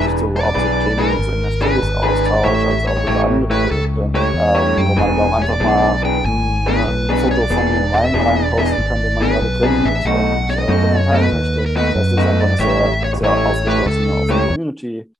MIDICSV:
0, 0, Header, 1, 5, 480
1, 0, Start_track
1, 0, Tempo, 633580
1, 1854, Time_signature, 4, 2, 24, 8
1, 11034, End_track
2, 0, Start_track
2, 0, Title_t, "Lead electric guitar"
2, 0, Program_c, 0, 29
2, 273, Note_on_c, 0, 74, 79
2, 748, Note_on_c, 0, 70, 79
2, 760, Note_off_c, 0, 74, 0
2, 1224, Note_off_c, 0, 70, 0
2, 1227, Note_on_c, 0, 71, 77
2, 1709, Note_on_c, 0, 74, 80
2, 1717, Note_off_c, 0, 71, 0
2, 1848, Note_off_c, 0, 74, 0
2, 1854, Note_on_c, 0, 76, 79
2, 2156, Note_off_c, 0, 76, 0
2, 2176, Note_on_c, 0, 73, 79
2, 2323, Note_off_c, 0, 73, 0
2, 2332, Note_on_c, 0, 73, 87
2, 2420, Note_off_c, 0, 73, 0
2, 2658, Note_on_c, 0, 71, 69
2, 2811, Note_off_c, 0, 71, 0
2, 2814, Note_on_c, 0, 69, 79
2, 2901, Note_off_c, 0, 69, 0
2, 3146, Note_on_c, 0, 73, 86
2, 3619, Note_on_c, 0, 79, 92
2, 3636, Note_off_c, 0, 73, 0
2, 3775, Note_off_c, 0, 79, 0
2, 3778, Note_on_c, 0, 80, 85
2, 4104, Note_on_c, 0, 74, 88
2, 4110, Note_off_c, 0, 80, 0
2, 4550, Note_off_c, 0, 74, 0
2, 4582, Note_on_c, 0, 79, 85
2, 4735, Note_off_c, 0, 79, 0
2, 4738, Note_on_c, 0, 80, 90
2, 5061, Note_on_c, 0, 71, 85
2, 5070, Note_off_c, 0, 80, 0
2, 5509, Note_off_c, 0, 71, 0
2, 5538, Note_on_c, 0, 74, 100
2, 6024, Note_off_c, 0, 74, 0
2, 6027, Note_on_c, 0, 76, 86
2, 6398, Note_off_c, 0, 76, 0
2, 6398, Note_on_c, 0, 74, 86
2, 6504, Note_off_c, 0, 74, 0
2, 6507, Note_on_c, 0, 74, 87
2, 6987, Note_on_c, 0, 71, 86
2, 6997, Note_off_c, 0, 74, 0
2, 7465, Note_on_c, 0, 76, 88
2, 7478, Note_off_c, 0, 71, 0
2, 7618, Note_on_c, 0, 78, 89
2, 7622, Note_off_c, 0, 76, 0
2, 7951, Note_off_c, 0, 78, 0
2, 7952, Note_on_c, 0, 75, 86
2, 8324, Note_off_c, 0, 75, 0
2, 8324, Note_on_c, 0, 73, 86
2, 8441, Note_off_c, 0, 73, 0
2, 8446, Note_on_c, 0, 71, 86
2, 8830, Note_off_c, 0, 71, 0
2, 8833, Note_on_c, 0, 70, 66
2, 8903, Note_off_c, 0, 70, 0
2, 8912, Note_on_c, 0, 71, 94
2, 9398, Note_on_c, 0, 74, 97
2, 9402, Note_off_c, 0, 71, 0
2, 9542, Note_off_c, 0, 74, 0
2, 9545, Note_on_c, 0, 76, 90
2, 9876, Note_off_c, 0, 76, 0
2, 9880, Note_on_c, 0, 73, 83
2, 9920, Note_off_c, 0, 73, 0
2, 10030, Note_on_c, 0, 73, 91
2, 10359, Note_off_c, 0, 73, 0
2, 10364, Note_on_c, 0, 71, 84
2, 10500, Note_off_c, 0, 71, 0
2, 10511, Note_on_c, 0, 69, 91
2, 10841, Note_off_c, 0, 69, 0
2, 10841, Note_on_c, 0, 73, 90
2, 11034, Note_off_c, 0, 73, 0
2, 11034, End_track
3, 0, Start_track
3, 0, Title_t, "Clean electric guitar"
3, 0, Program_c, 1, 27
3, 0, Note_on_c, 1, 52, 74
3, 0, Note_on_c, 1, 62, 75
3, 0, Note_on_c, 1, 68, 88
3, 0, Note_on_c, 1, 71, 88
3, 153, Note_off_c, 1, 52, 0
3, 155, Note_off_c, 1, 62, 0
3, 156, Note_off_c, 1, 68, 0
3, 158, Note_off_c, 1, 71, 0
3, 412, Note_on_c, 1, 52, 77
3, 413, Note_on_c, 1, 62, 81
3, 417, Note_on_c, 1, 68, 84
3, 418, Note_on_c, 1, 71, 97
3, 625, Note_off_c, 1, 52, 0
3, 626, Note_off_c, 1, 62, 0
3, 627, Note_off_c, 1, 68, 0
3, 628, Note_off_c, 1, 71, 0
3, 739, Note_on_c, 1, 52, 85
3, 742, Note_on_c, 1, 62, 84
3, 745, Note_on_c, 1, 68, 89
3, 747, Note_on_c, 1, 71, 92
3, 841, Note_off_c, 1, 52, 0
3, 842, Note_off_c, 1, 62, 0
3, 844, Note_off_c, 1, 68, 0
3, 844, Note_off_c, 1, 71, 0
3, 1219, Note_on_c, 1, 52, 76
3, 1222, Note_on_c, 1, 62, 80
3, 1227, Note_on_c, 1, 68, 83
3, 1231, Note_on_c, 1, 71, 90
3, 1320, Note_off_c, 1, 52, 0
3, 1322, Note_off_c, 1, 62, 0
3, 1324, Note_off_c, 1, 68, 0
3, 1326, Note_off_c, 1, 71, 0
3, 1534, Note_on_c, 1, 71, 83
3, 1538, Note_on_c, 1, 68, 85
3, 1542, Note_on_c, 1, 62, 74
3, 1547, Note_on_c, 1, 52, 72
3, 1721, Note_off_c, 1, 71, 0
3, 1723, Note_off_c, 1, 68, 0
3, 1725, Note_off_c, 1, 62, 0
3, 1727, Note_off_c, 1, 52, 0
3, 1844, Note_on_c, 1, 57, 82
3, 1844, Note_on_c, 1, 64, 82
3, 1850, Note_on_c, 1, 67, 78
3, 1852, Note_on_c, 1, 73, 88
3, 2060, Note_off_c, 1, 57, 0
3, 2060, Note_off_c, 1, 64, 0
3, 2062, Note_off_c, 1, 67, 0
3, 2064, Note_off_c, 1, 73, 0
3, 2326, Note_on_c, 1, 57, 80
3, 2328, Note_on_c, 1, 64, 93
3, 2332, Note_on_c, 1, 67, 93
3, 2335, Note_on_c, 1, 73, 86
3, 2541, Note_off_c, 1, 57, 0
3, 2541, Note_off_c, 1, 64, 0
3, 2543, Note_off_c, 1, 67, 0
3, 2545, Note_off_c, 1, 73, 0
3, 2650, Note_on_c, 1, 57, 84
3, 2656, Note_on_c, 1, 64, 85
3, 2658, Note_on_c, 1, 67, 91
3, 2659, Note_on_c, 1, 73, 86
3, 2755, Note_off_c, 1, 57, 0
3, 2758, Note_off_c, 1, 64, 0
3, 2758, Note_off_c, 1, 67, 0
3, 2759, Note_off_c, 1, 73, 0
3, 3138, Note_on_c, 1, 57, 79
3, 3141, Note_on_c, 1, 64, 87
3, 3141, Note_on_c, 1, 67, 87
3, 3145, Note_on_c, 1, 73, 89
3, 3239, Note_off_c, 1, 57, 0
3, 3240, Note_off_c, 1, 64, 0
3, 3240, Note_off_c, 1, 67, 0
3, 3242, Note_off_c, 1, 73, 0
3, 3445, Note_on_c, 1, 73, 97
3, 3447, Note_on_c, 1, 67, 83
3, 3453, Note_on_c, 1, 64, 82
3, 3456, Note_on_c, 1, 57, 75
3, 3635, Note_off_c, 1, 73, 0
3, 3636, Note_off_c, 1, 67, 0
3, 3640, Note_off_c, 1, 64, 0
3, 3641, Note_off_c, 1, 57, 0
3, 3761, Note_on_c, 1, 52, 83
3, 3764, Note_on_c, 1, 59, 76
3, 3769, Note_on_c, 1, 62, 82
3, 3772, Note_on_c, 1, 68, 87
3, 3978, Note_off_c, 1, 52, 0
3, 3979, Note_off_c, 1, 59, 0
3, 3982, Note_off_c, 1, 62, 0
3, 3983, Note_off_c, 1, 68, 0
3, 4242, Note_on_c, 1, 52, 80
3, 4244, Note_on_c, 1, 59, 84
3, 4246, Note_on_c, 1, 62, 90
3, 4250, Note_on_c, 1, 68, 92
3, 4458, Note_off_c, 1, 52, 0
3, 4459, Note_off_c, 1, 59, 0
3, 4460, Note_off_c, 1, 62, 0
3, 4462, Note_off_c, 1, 68, 0
3, 4561, Note_on_c, 1, 52, 83
3, 4565, Note_on_c, 1, 59, 87
3, 4567, Note_on_c, 1, 62, 85
3, 4571, Note_on_c, 1, 68, 85
3, 4670, Note_off_c, 1, 52, 0
3, 4672, Note_off_c, 1, 59, 0
3, 4673, Note_off_c, 1, 62, 0
3, 4675, Note_off_c, 1, 68, 0
3, 5047, Note_on_c, 1, 52, 71
3, 5049, Note_on_c, 1, 59, 91
3, 5051, Note_on_c, 1, 62, 87
3, 5055, Note_on_c, 1, 68, 91
3, 5153, Note_off_c, 1, 52, 0
3, 5154, Note_off_c, 1, 59, 0
3, 5155, Note_off_c, 1, 62, 0
3, 5157, Note_off_c, 1, 68, 0
3, 5371, Note_on_c, 1, 68, 83
3, 5376, Note_on_c, 1, 62, 92
3, 5380, Note_on_c, 1, 59, 81
3, 5381, Note_on_c, 1, 52, 72
3, 5559, Note_off_c, 1, 68, 0
3, 5561, Note_off_c, 1, 62, 0
3, 5563, Note_off_c, 1, 59, 0
3, 5564, Note_off_c, 1, 52, 0
3, 5683, Note_on_c, 1, 52, 74
3, 5683, Note_on_c, 1, 59, 77
3, 5687, Note_on_c, 1, 62, 84
3, 5688, Note_on_c, 1, 68, 91
3, 5899, Note_off_c, 1, 52, 0
3, 5899, Note_off_c, 1, 59, 0
3, 5901, Note_off_c, 1, 62, 0
3, 5901, Note_off_c, 1, 68, 0
3, 6165, Note_on_c, 1, 52, 82
3, 6166, Note_on_c, 1, 59, 85
3, 6172, Note_on_c, 1, 62, 96
3, 6173, Note_on_c, 1, 68, 97
3, 6380, Note_off_c, 1, 52, 0
3, 6381, Note_off_c, 1, 59, 0
3, 6384, Note_off_c, 1, 62, 0
3, 6384, Note_off_c, 1, 68, 0
3, 6496, Note_on_c, 1, 52, 81
3, 6500, Note_on_c, 1, 62, 94
3, 6501, Note_on_c, 1, 59, 88
3, 6504, Note_on_c, 1, 68, 97
3, 6598, Note_off_c, 1, 52, 0
3, 6600, Note_off_c, 1, 62, 0
3, 6601, Note_off_c, 1, 59, 0
3, 6602, Note_off_c, 1, 68, 0
3, 6972, Note_on_c, 1, 52, 78
3, 6976, Note_on_c, 1, 59, 80
3, 6979, Note_on_c, 1, 62, 80
3, 6982, Note_on_c, 1, 68, 84
3, 7077, Note_off_c, 1, 52, 0
3, 7078, Note_off_c, 1, 59, 0
3, 7080, Note_off_c, 1, 62, 0
3, 7081, Note_off_c, 1, 68, 0
3, 7294, Note_on_c, 1, 68, 87
3, 7297, Note_on_c, 1, 62, 76
3, 7299, Note_on_c, 1, 59, 77
3, 7300, Note_on_c, 1, 52, 67
3, 7481, Note_off_c, 1, 68, 0
3, 7483, Note_off_c, 1, 62, 0
3, 7484, Note_off_c, 1, 52, 0
3, 7484, Note_off_c, 1, 59, 0
3, 7618, Note_on_c, 1, 47, 70
3, 7624, Note_on_c, 1, 57, 77
3, 7626, Note_on_c, 1, 63, 76
3, 7627, Note_on_c, 1, 66, 88
3, 7828, Note_off_c, 1, 47, 0
3, 7831, Note_off_c, 1, 57, 0
3, 7831, Note_off_c, 1, 63, 0
3, 7832, Note_off_c, 1, 66, 0
3, 8090, Note_on_c, 1, 47, 85
3, 8093, Note_on_c, 1, 57, 86
3, 8097, Note_on_c, 1, 63, 92
3, 8100, Note_on_c, 1, 66, 92
3, 8304, Note_off_c, 1, 47, 0
3, 8306, Note_off_c, 1, 57, 0
3, 8308, Note_off_c, 1, 63, 0
3, 8309, Note_off_c, 1, 66, 0
3, 8419, Note_on_c, 1, 47, 87
3, 8424, Note_on_c, 1, 57, 86
3, 8426, Note_on_c, 1, 63, 80
3, 8428, Note_on_c, 1, 66, 85
3, 8521, Note_off_c, 1, 47, 0
3, 8523, Note_off_c, 1, 57, 0
3, 8524, Note_off_c, 1, 63, 0
3, 8525, Note_off_c, 1, 66, 0
3, 8905, Note_on_c, 1, 47, 87
3, 8906, Note_on_c, 1, 57, 82
3, 8913, Note_on_c, 1, 63, 80
3, 8914, Note_on_c, 1, 66, 93
3, 9004, Note_off_c, 1, 47, 0
3, 9005, Note_off_c, 1, 57, 0
3, 9008, Note_off_c, 1, 63, 0
3, 9009, Note_off_c, 1, 66, 0
3, 9223, Note_on_c, 1, 66, 92
3, 9226, Note_on_c, 1, 63, 84
3, 9227, Note_on_c, 1, 57, 80
3, 9233, Note_on_c, 1, 47, 77
3, 9407, Note_off_c, 1, 66, 0
3, 9409, Note_off_c, 1, 63, 0
3, 9410, Note_off_c, 1, 57, 0
3, 9412, Note_off_c, 1, 47, 0
3, 9545, Note_on_c, 1, 57, 69
3, 9547, Note_on_c, 1, 64, 80
3, 9551, Note_on_c, 1, 67, 86
3, 9553, Note_on_c, 1, 73, 91
3, 9753, Note_off_c, 1, 57, 0
3, 9754, Note_off_c, 1, 64, 0
3, 9756, Note_off_c, 1, 67, 0
3, 9757, Note_off_c, 1, 73, 0
3, 10025, Note_on_c, 1, 57, 84
3, 10032, Note_on_c, 1, 64, 93
3, 10032, Note_on_c, 1, 67, 84
3, 10036, Note_on_c, 1, 73, 91
3, 10234, Note_off_c, 1, 57, 0
3, 10237, Note_off_c, 1, 64, 0
3, 10237, Note_off_c, 1, 67, 0
3, 10239, Note_off_c, 1, 73, 0
3, 10351, Note_on_c, 1, 57, 80
3, 10357, Note_on_c, 1, 64, 93
3, 10358, Note_on_c, 1, 67, 81
3, 10361, Note_on_c, 1, 73, 90
3, 10449, Note_off_c, 1, 57, 0
3, 10452, Note_off_c, 1, 64, 0
3, 10452, Note_off_c, 1, 67, 0
3, 10454, Note_off_c, 1, 73, 0
3, 10825, Note_on_c, 1, 57, 78
3, 10833, Note_on_c, 1, 64, 89
3, 10835, Note_on_c, 1, 67, 92
3, 10836, Note_on_c, 1, 73, 91
3, 10926, Note_off_c, 1, 57, 0
3, 10930, Note_off_c, 1, 64, 0
3, 10932, Note_off_c, 1, 67, 0
3, 10932, Note_off_c, 1, 73, 0
3, 11034, End_track
4, 0, Start_track
4, 0, Title_t, "Fingered electric bass"
4, 0, Program_c, 2, 33
4, 0, Note_on_c, 2, 28, 91
4, 392, Note_off_c, 2, 28, 0
4, 427, Note_on_c, 2, 35, 78
4, 870, Note_off_c, 2, 35, 0
4, 903, Note_on_c, 2, 32, 88
4, 1348, Note_off_c, 2, 32, 0
4, 1385, Note_on_c, 2, 32, 82
4, 1829, Note_off_c, 2, 32, 0
4, 1863, Note_on_c, 2, 33, 90
4, 2308, Note_off_c, 2, 33, 0
4, 2336, Note_on_c, 2, 33, 83
4, 2784, Note_off_c, 2, 33, 0
4, 2812, Note_on_c, 2, 37, 86
4, 3262, Note_off_c, 2, 37, 0
4, 3288, Note_on_c, 2, 40, 86
4, 3590, Note_off_c, 2, 40, 0
4, 3618, Note_on_c, 2, 42, 84
4, 3761, Note_off_c, 2, 42, 0
4, 3772, Note_on_c, 2, 28, 93
4, 4222, Note_off_c, 2, 28, 0
4, 4250, Note_on_c, 2, 35, 87
4, 4701, Note_off_c, 2, 35, 0
4, 4732, Note_on_c, 2, 32, 87
4, 5182, Note_off_c, 2, 32, 0
4, 5207, Note_on_c, 2, 35, 81
4, 5660, Note_off_c, 2, 35, 0
4, 5685, Note_on_c, 2, 28, 85
4, 6139, Note_off_c, 2, 28, 0
4, 6168, Note_on_c, 2, 28, 84
4, 6621, Note_off_c, 2, 28, 0
4, 6651, Note_on_c, 2, 32, 85
4, 7102, Note_off_c, 2, 32, 0
4, 7135, Note_on_c, 2, 35, 88
4, 7435, Note_off_c, 2, 35, 0
4, 7463, Note_on_c, 2, 33, 89
4, 7605, Note_off_c, 2, 33, 0
4, 7613, Note_on_c, 2, 35, 88
4, 8064, Note_off_c, 2, 35, 0
4, 8095, Note_on_c, 2, 42, 87
4, 8545, Note_off_c, 2, 42, 0
4, 8580, Note_on_c, 2, 39, 86
4, 9028, Note_off_c, 2, 39, 0
4, 9057, Note_on_c, 2, 42, 86
4, 9508, Note_off_c, 2, 42, 0
4, 9540, Note_on_c, 2, 33, 86
4, 9989, Note_off_c, 2, 33, 0
4, 10013, Note_on_c, 2, 33, 84
4, 10467, Note_off_c, 2, 33, 0
4, 10500, Note_on_c, 2, 37, 90
4, 10951, Note_off_c, 2, 37, 0
4, 10985, Note_on_c, 2, 40, 92
4, 11034, Note_off_c, 2, 40, 0
4, 11034, End_track
5, 0, Start_track
5, 0, Title_t, "Muted clean electric guitar strokes"
5, 269, Note_on_c, 9, 29, 46
5, 336, Note_off_c, 9, 29, 0
5, 336, Note_on_c, 9, 29, 50
5, 412, Note_off_c, 9, 29, 0
5, 1378, Note_on_c, 9, 29, 48
5, 1454, Note_off_c, 9, 29, 0
5, 1773, Note_on_c, 9, 29, 45
5, 1849, Note_off_c, 9, 29, 0
5, 2174, Note_on_c, 9, 29, 45
5, 2247, Note_off_c, 9, 29, 0
5, 2247, Note_on_c, 9, 29, 45
5, 2323, Note_off_c, 9, 29, 0
5, 3288, Note_on_c, 9, 29, 44
5, 3364, Note_off_c, 9, 29, 0
5, 3685, Note_on_c, 9, 29, 47
5, 3760, Note_off_c, 9, 29, 0
5, 4084, Note_on_c, 9, 29, 48
5, 4158, Note_off_c, 9, 29, 0
5, 4158, Note_on_c, 9, 29, 48
5, 4234, Note_off_c, 9, 29, 0
5, 5214, Note_on_c, 9, 29, 41
5, 5290, Note_off_c, 9, 29, 0
5, 5607, Note_on_c, 9, 29, 49
5, 5683, Note_off_c, 9, 29, 0
5, 6013, Note_on_c, 9, 29, 47
5, 6089, Note_off_c, 9, 29, 0
5, 6089, Note_on_c, 9, 29, 50
5, 6165, Note_off_c, 9, 29, 0
5, 7130, Note_on_c, 9, 29, 49
5, 7206, Note_off_c, 9, 29, 0
5, 7543, Note_on_c, 9, 29, 45
5, 7618, Note_off_c, 9, 29, 0
5, 7948, Note_on_c, 9, 29, 45
5, 8016, Note_off_c, 9, 29, 0
5, 8016, Note_on_c, 9, 29, 44
5, 8092, Note_off_c, 9, 29, 0
5, 9059, Note_on_c, 9, 29, 45
5, 9135, Note_off_c, 9, 29, 0
5, 9468, Note_on_c, 9, 29, 43
5, 9544, Note_off_c, 9, 29, 0
5, 9866, Note_on_c, 9, 29, 41
5, 9942, Note_off_c, 9, 29, 0
5, 9948, Note_on_c, 9, 29, 52
5, 10023, Note_off_c, 9, 29, 0
5, 10988, Note_on_c, 9, 29, 45
5, 11034, Note_off_c, 9, 29, 0
5, 11034, End_track
0, 0, End_of_file